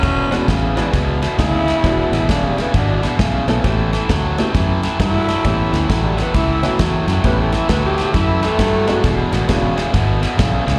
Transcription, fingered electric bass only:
X:1
M:4/4
L:1/8
Q:"Swing" 1/4=133
K:A
V:1 name="Fingered electric bass" clef=bass
E,,,2 A,,,2 C,,2 D,,2 | E,,, A,,, E,,,2 G,,,2 B,,, B,,, | A,,,2 D,,2 F,,2 =G,,2 | A,,, D,, A,,,2 C,,2 E,, F,, |
A,,,2 D,,2 F,,2 =G,,2 | E,,, A,,, E,,,2 G,,,2 B,,, C,, |]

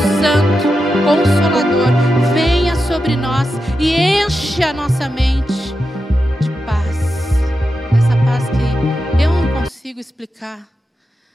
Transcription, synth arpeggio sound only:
X:1
M:4/4
L:1/8
Q:1/4=99
K:Gmix
V:1 name="Synth arpeggio sound" clef=bass
G, G,, D G, G,, B, B,, B,, | [K:Cm] C,, C,, B,, C, C,, E, E,, C,, | C, C,, G, C, C,, E, E,, F,, | C,, C,, B,, C, C,, E, E,, C,, |]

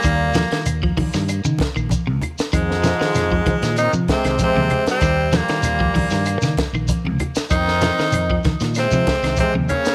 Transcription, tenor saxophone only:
X:1
M:4/4
L:1/16
Q:1/4=96
K:Fm
V:1 name="Tenor saxophone"
B,4 z12 | A,8 E2 C2 C3 C- | C2 B,8 z6 | E6 z2 C4 C2 D2 |]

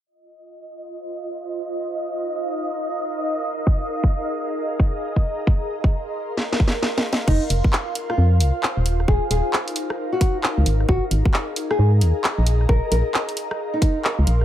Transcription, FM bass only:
X:1
M:4/4
L:1/16
Q:"Swing 16ths" 1/4=133
K:Fm
V:1 name="FM bass" clef=bass
z16 | z16 | z16 | z16 |
F,,, z F,,, z4 z F,,2 C,, z2 E,,,3 | E,,, z E,,, z8 z2 D,, A,,,2 | A,,, z A,,, z4 z A,,2 E,, z2 B,,,3 | B,,, z B,,, z8 z2 D,, B,,, F,,, |]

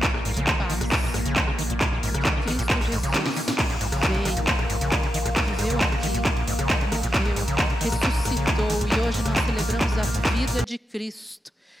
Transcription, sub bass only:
X:1
M:4/4
L:1/16
Q:1/4=135
K:Bbm
V:1 name="Sub bass" clef=bass
z2 B,,, B,,, z2 B,,, B,,, z2 B,,, B,,, z2 B,,, B,,, | z2 B,,, B,,, z2 B,,, B,,, z2 B,,, B,,, z4 | z2 B,,, B,,, z2 B,,, B,,, z2 B,,, B,,, z2 B,,, B,,, | z2 B,,, B,,, z2 B,,, B,,, z2 B,,, B,,, z2 B,,, B,,, |
z2 B,,, B,,, z2 B,,, B,,, z2 B,,, B,,, z2 B,,, B,,, | z2 B,,, B,,, z2 B,,, B,,, z2 B,,, B,,, z2 B,,, B,,, |]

